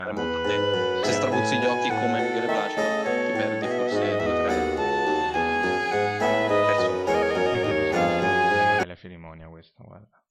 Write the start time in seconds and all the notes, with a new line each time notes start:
0.16 E2 B4
0.45 G#2
0.74 F#2
1.02 G#2 B3 E4 G#4 B4 E5
1.32 A2 G#5
1.61 B2
1.90 A2 A4 F#5
2.18 B2
2.47 D#3 E5
2.76 C#3 A3 E4 A4 D#5
3.04 B2 C#5
3.34 A2
3.62 B2 G#4 D#5
3.71 E5
3.79 D#5
3.87 E5
3.91 G#2 F#4
3.96 D#5
4.03 E5
4.12 D#5
4.19 E2 F#4 E5
4.26 D#5
4.48 D#2 B3 A4 F#5
4.77 C#2 A5
5.07 D#2
5.33 E2 G#4 G#5
5.63 F#2
5.92 G#2 F#5
6.20 A2 G#3 B3 G#4 B4 E5
6.49 G#2 D#5
6.78 F#2
7.07 E2 G#3 C#4 G#4 A#4 C#5
7.15 D#5
7.22 C#5
7.31 D#5
7.35 F#2 C#5
7.46 D#5
7.54 C#5
7.63 D#2 D#5
7.71 C#5
7.92 F2 B3 D4 F4 G#4 F5
8.21 F#2 G#5
8.50 G#2
8.79 F#2 A#3 A#4 F#5